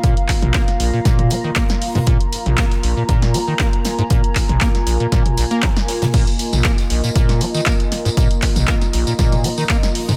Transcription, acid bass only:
0.04 0.15 A#2 loud
0.42 0.52 A#1 medium
0.54 0.62 A#3 loud
0.80 0.91 A#1 medium
0.93 1.00 A#2 medium
1.05 1.32 A#2 loud
1.31 1.35 G#3 loud
1.44 1.51 D#3 medium
1.56 1.64 A#3 loud
1.95 1.99 G#2 loud
2.07 2.18 A#2 loud
2.46 2.56 A#1 medium
2.58 2.65 A#3 loud
2.83 2.94 A#1 medium
2.97 3.03 A#2 medium
3.09 3.36 A#2 loud
3.34 3.39 G#3 loud
3.48 3.54 D#3 medium
3.60 3.67 A#3 loud
3.98 4.02 G#2 loud
4.10 4.22 A#2 loud
4.49 4.59 A#1 medium
4.61 4.69 A#3 loud
4.87 4.98 A#1 medium
5.00 5.07 A#2 medium
5.12 5.23 A#2 loud
5.38 5.45 A#1 medium
5.51 5.64 A#3 loud
5.63 5.70 F3 loud
6.02 6.06 A#2 loud
6.14 6.25 A#2 loud
6.53 6.63 A#1 medium
6.65 6.72 A#3 loud
6.90 7.01 A#1 medium
7.04 7.10 A#2 medium
7.16 7.42 A#2 loud
7.41 7.45 G#3 loud
7.54 7.61 D#3 medium
7.66 7.74 A#3 loud
8.05 8.09 G#2 loud
8.17 8.28 A#2 loud
8.56 8.66 A#1 medium
8.68 8.75 A#3 loud
8.93 9.05 A#1 medium
9.07 9.14 A#2 medium
9.19 9.46 A#2 loud
9.44 9.49 G#3 loud
9.58 9.64 D#3 medium
9.70 9.77 A#3 loud
10.09 10.13 G#2 loud

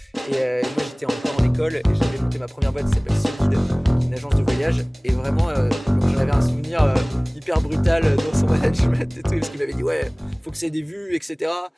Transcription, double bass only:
1.39 1.47 E1 medium
1.85 1.93 G#1 medium
2.01 2.06 B1 soft
2.17 2.25 B1 medium
2.62 2.67 G1 soft
2.79 2.87 G1 medium
3.09 3.17 G#1 medium
3.40 3.48 G1 medium
3.55 3.63 F#1 medium
3.71 3.79 F1 medium
3.86 3.94 E1 loud
4.32 4.40 G#1 medium
4.48 4.53 B1 medium
4.64 4.72 B1 medium
5.09 5.14 G1 soft
5.25 5.33 G1 medium
5.56 5.64 G#1 medium
5.87 5.95 G1 medium
6.02 6.10 F#1 medium
6.17 6.25 F1 medium
6.33 6.41 E1 loud
6.79 6.87 G#1 medium
6.95 7.00 B1 soft
7.10 7.18 B1 medium
7.56 7.61 G1 soft
7.71 7.79 G1 medium
8.02 8.10 G#1 medium
8.33 8.41 G1 medium
8.48 8.56 F#1 loud
8.64 8.72 F1 medium
8.79 8.87 E1 loud
9.25 9.33 G#1 medium
9.71 9.79 B1 medium
10.03 10.08 G1 soft
10.18 10.26 G1 medium
10.49 10.57 G#1 medium
10.80 10.88 G1 medium
10.95 11.03 F#1 medium
11.11 11.19 F1 medium

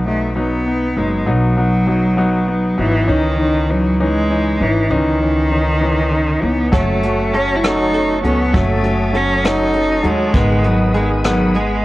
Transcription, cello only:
0.07 0.35 A3 medium
0.37 1.00 B3 medium
0.98 1.32 G#3 medium
1.31 2.81 F#3 medium
2.79 3.11 E3 medium
3.10 3.72 D#3 medium
3.71 4.02 F#3 medium
4.01 4.64 G#3 medium
4.62 4.93 E3 medium
4.92 6.45 D#3 medium
6.44 6.74 B3 medium
6.75 7.35 A3 medium
7.33 7.58 C#4 medium
7.56 7.65 E4 medium
7.63 8.23 D#4 medium
8.24 8.57 B3 medium
8.55 9.17 A3 medium
9.16 9.46 C#4 medium
9.45 10.06 D#4 medium
10.05 10.67 G#3 medium
10.65 10.95 F#3 medium
10.95 11.09 G#3 medium
11.25 11.56 F#3 medium
11.55 11.85 G#3 medium

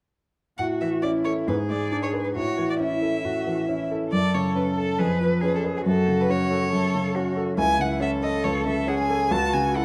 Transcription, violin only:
0.58 0.66 F#5 medium
0.81 0.89 E5 soft
1.02 1.10 D5 medium
1.25 1.33 C#5 medium
1.48 1.56 B4 medium
1.70 1.91 D5 soft
1.91 1.96 D5 medium
2.03 2.11 C#5 medium
2.24 2.29 B4 soft
2.35 2.68 C#5 medium
2.70 2.74 D5 medium
2.80 3.89 E5 medium
4.12 4.36 D5 medium
4.34 4.55 C#5 medium
4.56 4.64 B4 medium
4.77 5.01 A4 medium
5.00 5.20 G#4 medium
5.21 5.29 B4 medium
5.43 5.54 B4 medium
5.55 5.63 A4 medium
5.77 5.81 G#4 medium
5.87 6.22 A4 medium
6.21 6.32 B4 medium
6.31 7.38 C#5 medium
7.59 7.82 G#5 medium
7.81 8.01 F#5 medium
8.02 8.10 E5 medium
8.23 8.45 D#5 medium
8.44 8.66 C#5 medium
8.66 8.90 E5 medium
8.88 8.98 F#5 medium
8.98 9.33 G#5 medium
9.32 9.55 A5 medium
9.53 9.77 G#5 medium
9.76 9.85 F#5 medium

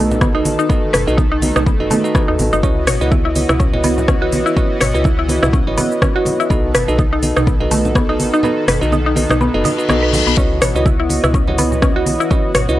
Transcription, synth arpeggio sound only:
0.21 0.29 B3 loud
0.35 0.40 D#4 loud
0.59 0.69 D#4 loud
0.69 0.77 B3 medium
0.93 1.07 B4 loud
1.18 1.30 D#4 medium
1.32 1.37 D#4 loud
1.56 1.66 D#4 loud
1.66 1.74 B3 medium
1.91 2.03 A3 loud
2.15 2.22 B3 loud
2.28 2.34 D#4 loud
2.53 2.63 D#4 loud
2.63 2.71 C#4 medium
2.87 3.01 C#5 loud
3.11 3.24 E4 medium
3.25 3.31 E4 loud
3.49 3.59 E4 loud
3.60 3.67 C#4 medium
3.84 3.96 B3 loud
4.08 4.16 C#4 loud
4.22 4.28 F#4 loud
4.46 4.56 E4 loud
4.57 4.64 C#4 medium
4.81 4.94 C#5 loud
5.05 5.17 E4 medium
5.19 5.24 E4 loud
5.43 5.53 E4 loud
5.53 5.61 C#4 medium
5.78 5.90 B3 loud
6.02 6.09 C#4 loud
6.16 6.21 F#4 loud
6.40 6.50 E4 loud
6.51 6.58 B3 medium
6.75 6.88 B4 loud
6.99 7.11 D#4 medium
7.13 7.18 D#4 loud
7.37 7.47 D#4 loud
7.47 7.55 B3 medium
7.71 7.84 A3 loud
7.96 8.03 B3 loud
8.09 8.15 D#4 loud
8.34 8.43 D#4 loud
8.44 8.51 B3 medium
8.68 8.81 B4 loud
8.93 9.05 D#4 medium
9.06 9.12 D#4 loud
9.30 9.40 D#4 loud
9.41 9.48 B3 medium
9.65 9.72 D#4 medium
9.89 10.02 B3 medium
10.03 10.08 B4 medium
10.27 10.36 B3 medium
10.38 10.45 C#4 medium
10.62 10.75 C#5 loud
10.86 10.98 E4 medium
11.00 11.05 E4 loud
11.24 11.34 E4 loud
11.34 11.42 C#4 medium
11.59 11.71 B3 loud
11.82 11.90 C#4 loud
11.96 12.02 F#4 loud
12.20 12.30 E4 loud
12.31 12.38 C#4 medium
12.55 12.68 C#5 loud

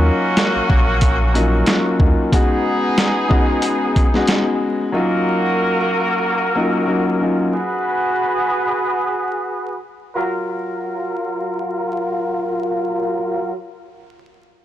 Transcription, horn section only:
0.00 1.96 A#3 medium
0.00 1.96 C#4 medium
0.00 1.96 F#4 medium
2.33 4.57 B3 medium
2.33 4.57 D#4 medium
2.33 4.57 G#4 medium
4.93 7.18 A#3 medium
4.93 7.18 F#4 medium
4.93 7.18 A#4 medium
7.54 9.78 F#4 medium
7.54 9.78 G#4 medium
7.54 9.78 B4 medium
10.15 13.52 F#3 medium
10.15 13.52 F4 medium
10.15 13.52 A#4 medium

